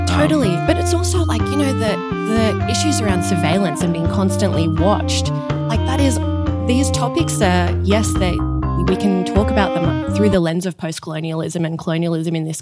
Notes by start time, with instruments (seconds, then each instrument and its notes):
Already playing: fingered electric bass F2, tenor saxophone F4
0.18 fingered electric bass D3, vibraphone C4, cajon slap
0.42 fingered electric bass D3, vibraphone D#4, tenor saxophone F4, cajon slap
0.66 fingered electric bass F2, vibraphone F4, cajon bass
0.91 cajon slap
1.14 vibraphone D#4, cajon bass
1.39 fingered electric bass G2, vibraphone D4, tenor saxophone G4, cajon bass
1.63 tenor saxophone A4, cajon slap
1.87 fingered electric bass F3, vibraphone C4, tenor saxophone A4, cajon slap
2.11 fingered electric bass F3, vibraphone D4, tenor saxophone G4, cajon slap
2.36 fingered electric bass G2, vibraphone F4, cajon bass
2.60 tenor saxophone F4, cajon bass
2.83 vibraphone D#4, cajon slap
3.01 tenor saxophone G4
3.07 fingered electric bass G2, vibraphone D4, tenor saxophone F4, cajon bass
3.33 cajon slap
3.56 fingered electric bass F3, vibraphone C4, cajon slap
3.74 tenor saxophone D#4
3.80 fingered electric bass F3, vibraphone D4, tenor saxophone D4, cajon slap
4.04 fingered electric bass G2, vibraphone F4, cajon bass
4.29 tenor saxophone D4, cajon slap
4.53 tenor saxophone D4, vibraphone D#4, cajon bass
4.77 fingered electric bass F2, vibraphone D4, tenor saxophone D#4, cajon bass
5.02 tenor saxophone C4, cajon slap
5.25 fingered electric bass D3, vibraphone C4, tenor saxophone D4, cajon slap
5.49 fingered electric bass D3, vibraphone D#4, cajon slap
5.73 fingered electric bass F2, tenor saxophone D#4, vibraphone F4, cajon bass
5.99 cajon bass
6.22 tenor saxophone D4, vibraphone D#4, cajon slap
6.46 fingered electric bass F2, tenor saxophone C4, vibraphone D4, cajon bass
6.71 cajon slap
6.94 fingered electric bass D3, vibraphone C4, cajon slap
7.19 fingered electric bass D3, vibraphone D#4, cajon bass, cajon slap
7.42 fingered electric bass F2, vibraphone F4, cajon slap
7.56 cajon slap
7.67 cajon slap
7.91 vibraphone D#4, cajon slap
8.04 cajon bass
8.15 fingered electric bass C2, vibraphone D#4, cajon bass
8.39 fingered electric bass C2, cajon slap
8.62 fingered electric bass C2, vibraphone C4, cajon slap
8.87 tenor saxophone A#3, vibraphone D4, cajon slap
9.12 cajon slap
9.35 fingered electric bass D#2, vibraphone C4, tenor saxophone C4, cajon bass
9.59 vibraphone D#4, cajon slap
9.83 fingered electric bass C3, vibraphone D#4, tenor saxophone D#4, cajon bass
10.03 tenor saxophone C#4
10.07 fingered electric bass G2, cajon slap
10.11 tenor saxophone D4
10.31 fingered electric bass A#1, vibraphone C4